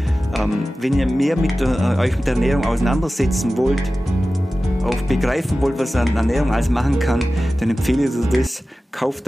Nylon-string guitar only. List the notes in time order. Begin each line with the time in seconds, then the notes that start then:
0.06 E3 B3 C#4 D#4 G#4
0.50 E3 B3 C#4 D#4 G#4
0.91 F#3 A3 C#4 E4 G#4
1.36 F#3 A3 C#4 E4 G#4
1.77 F#3 A3 C#4 E4 G#4
2.34 F#3 A3 C#4 E4 A4
2.79 F#3 A3 C#4 E4 G#4
3.20 F#3 A3 C#4 E4 G#4
3.65 F#3 A3 C#4 E4 G#4
4.06 F#3 A3 C#4 E4 G#4
4.63 F#3 A3 C#4 E4 A4
5.08 F#3 A3 C#4 E4 G#4
5.49 E3 B3 C#4 D#4 G#4
5.93 E3 B3 C#4 D#4 G#4
6.34 E3 B3 C#4 D#4 G#4
6.92 E3 B3 C#4 D#4 A#4
7.36 E3 B3 C#4 D#4 G#4
7.77 E3 B3 C#4 D#4 G#4
8.22 E3 B3 C#4 D#4 G#4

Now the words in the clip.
Ähm, wenn ihr mehr mit der, äh, euch mit der Ernährung auseinandersetzen wollt, auch begreifen wollt, was eine Ernährung alles machen kann, dann empfehle ich euch das, kauft